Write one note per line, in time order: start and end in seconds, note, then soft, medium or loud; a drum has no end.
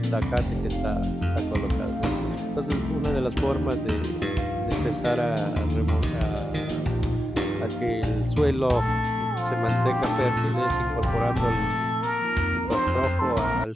0.00 0.13 A#2 loud
0.00 0.35 F3 medium
0.00 0.36 A#3 medium
0.00 0.37 A#3 medium
0.00 0.35 C4 medium
0.00 0.36 D4 medium
0.00 0.38 D4 medium
0.00 0.68 D5 medium
0.00 closed hi-hat medium
0.04 0.38 A4 medium
0.21 0.35 C2 medium
0.36 1.08 F1 medium
0.36 1.23 F3 medium
0.36 3.35 F3 medium
0.36 1.23 A3 medium
0.36 1.23 C4 medium
0.36 1.24 D#4 medium
0.36 3.35 D#4 medium
0.36 1.24 G4 medium
0.36 8.67 G4 medium
0.36 3.35 A4 medium
0.36 kick loud
0.36 closed hi-hat medium
0.70 1.34 F5 medium
0.70 closed hi-hat medium
1.03 closed hi-hat medium
1.21 1.35 F2 medium
1.36 1.94 F3 medium
1.36 1.94 A3 medium
1.36 1.95 C4 medium
1.36 1.95 D#4 medium
1.36 1.95 A4 medium
1.36 muted slap bass stroke soft
1.36 closed hi-hat medium
1.41 1.72 D#5 medium
1.55 1.83 C2 medium
1.70 2.67 F5 medium
1.70 kick medium
1.70 closed hi-hat medium
2.02 2.32 A1 medium
2.02 2.61 F3 medium
2.02 2.61 A3 medium
2.02 2.61 C4 medium
2.02 2.61 D#4 medium
2.02 2.62 G4 medium
2.02 snare loud
2.02 closed hi-hat medium
2.37 closed hi-hat medium
2.56 muted slap bass stroke soft
2.68 2.99 C2 medium
2.68 3.27 F3 medium
2.68 3.28 A3 medium
2.68 3.28 C4 medium
2.68 3.28 D#4 medium
2.68 3.28 A4 medium
2.68 closed hi-hat medium
3.04 3.20 F1 medium
3.04 closed hi-hat medium
3.22 muted slap bass stroke soft
3.35 3.65 D#2 medium
3.35 8.66 D#3 medium
3.35 3.94 F3 medium
3.35 3.94 A#3 medium
3.35 3.94 D4 medium
3.35 3.94 D#4 medium
3.35 8.66 F4 medium
3.35 3.95 G4 medium
3.35 3.70 D5 medium
3.35 kick loud
3.35 closed hi-hat medium
3.71 4.34 D#5 medium
3.71 closed hi-hat medium
3.88 4.02 D#2 medium
4.02 4.61 F3 medium
4.02 4.61 A#3 medium
4.02 4.61 D#4 medium
4.02 4.62 F4 medium
4.02 closed hi-hat medium
4.22 4.73 G2 medium
4.37 5.34 F5 loud
4.37 kick medium
4.37 closed hi-hat medium
4.69 4.86 D2 loud
4.69 5.27 F3 medium
4.69 5.28 A#3 medium
4.69 5.28 D4 medium
4.69 5.28 D#4 medium
4.69 5.28 G4 medium
4.69 snare loud
4.69 closed hi-hat medium
5.04 5.47 D#3 medium
5.04 closed hi-hat medium
5.36 5.94 F3 medium
5.36 5.94 A#3 medium
5.36 5.94 D4 medium
5.36 5.95 D#4 medium
5.36 5.95 A4 loud
5.36 closed hi-hat medium
5.56 5.84 D#2 medium
5.70 closed hi-hat medium
5.88 6.01 D#2 medium
6.02 6.31 D#3 medium
6.02 6.61 F3 medium
6.02 6.61 A#3 medium
6.02 6.62 D#4 medium
6.02 6.61 F4 medium
6.02 6.62 G4 medium
6.02 6.36 D#5 medium
6.02 kick loud
6.02 closed hi-hat medium
6.21 kick medium
6.35 6.68 D5 medium
6.35 closed hi-hat medium
6.54 6.68 D#3 medium
6.68 7.27 F3 medium
6.68 7.28 A#3 medium
6.68 7.28 D#4 medium
6.68 7.28 F4 medium
6.68 7.28 G4 medium
6.68 7.65 D#5 medium
6.68 muted slap bass stroke soft
6.68 closed hi-hat medium
6.86 7.15 A#1 loud
7.03 kick medium
7.03 closed hi-hat medium
7.34 7.65 G2 medium
7.34 7.93 F3 medium
7.34 7.94 A#3 medium
7.34 7.94 D#4 medium
7.34 7.94 F4 medium
7.34 7.94 G4 medium
7.34 snare loud
7.34 closed hi-hat medium
7.67 8.01 F5 medium
7.67 closed hi-hat medium
7.87 muted slap bass stroke soft
8.02 8.31 A#1 medium
8.02 8.60 F3 medium
8.02 8.60 A#3 medium
8.02 8.61 D4 medium
8.02 8.61 D#4 medium
8.02 8.61 G4 medium
8.02 8.22 D5 medium
8.02 closed hi-hat medium
8.36 8.52 D#2 loud
8.36 closed hi-hat medium
8.54 muted slap bass stroke soft
8.69 8.98 A#1 medium
8.69 9.38 A3 medium
8.69 9.38 A4 medium
8.69 kick loud
8.69 closed hi-hat medium
8.87 9.59 A#2 medium
8.87 9.58 F3 medium
8.87 9.59 C4 medium
8.87 9.59 D4 medium
8.87 9.59 A4 medium
9.04 closed hi-hat medium
9.37 9.89 F3 medium
9.37 9.89 F4 medium
9.37 closed hi-hat medium
9.68 9.84 A#2 medium
9.68 9.99 F3 medium
9.68 9.99 A#3 medium
9.68 9.99 C4 medium
9.68 9.99 D4 medium
9.68 10.00 G4 medium
9.68 closed hi-hat medium
9.87 10.05 G3 medium
9.87 10.05 G4 medium
10.02 10.75 A#2 medium
10.02 10.75 F3 medium
10.02 10.55 A3 medium
10.02 10.75 C4 medium
10.02 10.75 D4 medium
10.02 10.76 F4 medium
10.02 10.53 A4 medium
10.02 muted slap bass stroke soft
10.02 snare loud
10.02 closed hi-hat medium
10.21 10.34 A#2 medium
10.36 10.52 A#2 medium
10.36 closed hi-hat medium
10.54 11.04 F3 medium
10.54 11.04 F4 medium
10.70 10.98 C2 medium
10.70 closed hi-hat medium
10.88 11.01 F3 medium
10.88 11.02 A#3 medium
10.88 11.02 C4 medium
10.88 11.02 D4 medium
10.88 11.02 A4 medium
11.02 11.19 F1 medium
11.02 12.03 A#2 medium
11.02 12.03 F3 medium
11.02 11.36 G3 medium
11.02 12.03 C4 medium
11.02 12.04 D#4 medium
11.02 11.38 G4 medium
11.02 kick loud
11.02 closed hi-hat medium
11.22 muted slap bass stroke soft
11.35 11.65 F1 medium
11.35 12.05 A3 medium
11.35 12.04 A4 medium
11.35 closed hi-hat medium
11.70 closed hi-hat medium
12.03 12.72 A#3 medium
12.03 12.70 A#4 medium
12.03 closed hi-hat medium
12.21 13.06 F3 medium
12.21 13.06 A#3 medium
12.21 13.06 C4 medium
12.21 13.06 D#4 medium
12.21 13.06 F4 medium
12.36 12.52 F2 medium
12.36 kick medium
12.36 closed hi-hat medium
12.68 13.23 C4 medium
12.68 13.21 C5 medium
12.68 muted slap bass stroke soft
12.68 snare loud
12.68 closed hi-hat medium
12.87 13.00 F2 medium
13.03 13.18 F2 medium
13.03 closed hi-hat medium
13.20 13.49 F3 medium
13.20 13.35 A3 medium
13.20 13.50 A#3 medium
13.20 13.50 C4 medium
13.20 13.50 D#4 medium
13.20 13.34 A4 medium
13.20 13.50 A#4 medium
13.35 13.64 A#1 medium
13.35 13.64 A#3 medium
13.35 13.64 A#4 medium
13.35 closed hi-hat medium
13.54 13.64 F3 medium
13.54 13.64 A#3 medium
13.54 13.64 C4 medium
13.54 13.64 D#4 medium
13.54 13.64 A#4 medium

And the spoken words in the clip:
zacate que está, está colocado, ¿no? Entonces, una de las formas de, empezar a, a, a, que el suelo se mantenga fértil es incorporando el, rastrojo al